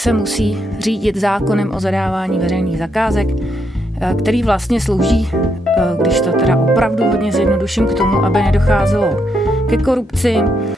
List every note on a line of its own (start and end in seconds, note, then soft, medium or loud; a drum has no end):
0.05 0.25 F2 medium
0.05 0.99 A3 soft
0.05 0.99 C4 soft
0.05 0.99 D4 soft
0.05 1.00 G4 medium
0.26 muted upright bass stroke soft
0.38 0.71 G2 medium
0.71 1.04 F2 medium
1.05 1.38 A2 medium
1.39 1.72 C3 medium
1.39 1.59 A#3 medium
1.39 1.59 D4 soft
1.39 1.60 D#4 soft
1.39 1.60 G4 medium
1.72 2.05 G2 medium
2.06 2.39 F2 medium
2.29 2.72 A3 medium
2.29 2.72 C#4 medium
2.29 2.73 D#4 medium
2.29 2.73 B4 medium
2.40 2.73 D#2 medium
2.74 3.06 D2 medium
3.07 3.40 C2 medium
3.07 3.59 C4 soft
3.07 3.60 D4 soft
3.07 3.60 F4 soft
3.07 3.60 A4 soft
3.41 3.74 A#1 medium
3.75 4.08 A1 medium
4.09 4.42 G1 medium
4.09 4.28 A#3 soft
4.09 4.29 D4 soft
4.09 4.29 F4 soft
4.09 4.29 A4 soft
4.43 4.75 A#1 medium
4.77 5.09 C2 medium
4.98 5.09 A#3 medium
4.98 5.09 D4 medium
4.98 5.09 E4 medium
4.98 5.10 G4 medium
5.10 5.43 D2 medium
5.32 5.43 F2 medium
5.32 5.43 A3 medium
5.32 5.43 C4 soft
5.32 5.43 E4 medium
5.32 5.43 G4 medium
5.43 5.76 F2 medium
5.66 5.78 E5 medium
5.77 6.10 G2 medium
5.77 5.99 D5 medium
5.99 6.30 A3 medium
5.99 6.30 C4 medium
5.99 6.30 E4 medium
5.99 6.31 G4 medium
5.99 6.11 B4 medium
6.11 6.43 A2 medium
6.11 6.33 C5 medium
6.33 6.76 A3 medium
6.33 6.76 C4 medium
6.33 6.76 E4 medium
6.33 6.45 G4 medium
6.44 6.77 C3 medium
6.44 6.66 G4 medium
6.68 6.78 C5 medium
6.78 7.10 A#2 medium
6.78 7.00 C#5 medium
7.00 7.11 C4 medium
7.00 7.11 C#4 medium
7.00 7.11 F4 medium
7.00 7.11 G#4 medium
7.00 7.12 F5 medium
7.12 7.44 F2 medium
7.12 7.33 D#5 medium
7.33 7.44 A#3 medium
7.33 7.44 C#4 soft
7.33 7.44 F4 medium
7.33 7.44 A#4 medium
7.33 7.45 C#5 medium
7.44 7.77 D#2 medium
7.44 7.58 C5 medium
7.78 7.89 A#1 medium
7.78 7.97 A#3 medium
7.78 7.98 C#4 medium
7.78 7.98 F4 medium
7.78 7.98 A#4 medium
7.89 8.00 G1 medium
8.00 8.11 D#1 medium
8.00 8.12 B5 medium
8.12 8.44 G#1 medium
8.12 8.31 A#3 medium
8.12 8.31 C4 medium
8.12 8.31 D#4 soft
8.12 8.32 G4 medium
8.12 8.33 C6 medium
8.34 8.45 G#5 medium
8.45 8.78 F1 medium
8.45 8.66 D#5 medium
8.67 8.78 C5 medium
8.79 8.98 G1 medium
8.79 9.00 D5 medium
9.00 9.12 C5 medium
9.00 muted upright bass stroke soft
9.11 9.44 G#1 medium
9.11 9.33 A#4 medium
9.34 9.46 G#4 medium
9.45 9.78 C2 medium
9.45 9.67 A4 medium
9.68 9.75 D#4 medium
9.79 10.11 D#2 medium
10.13 10.45 F2 medium
10.35 10.74 A3 medium
10.35 10.74 C4 medium
10.35 10.74 D#4 medium
10.35 10.74 G4 medium
10.35 10.74 F5 medium
10.46 10.74 G2 medium